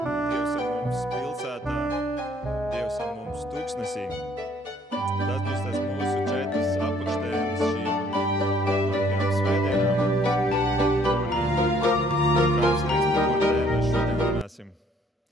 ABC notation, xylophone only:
X:1
M:6/8
L:1/8
Q:3/8=75
K:G
V:1 name="Xylophone"
z6 | z6 | z6 | b2 g d f e |
d2 e f2 a | b2 g d2 e | d2 f a2 b | [K:Eb] b2 d' d'2 c' |
b2 g z3 |]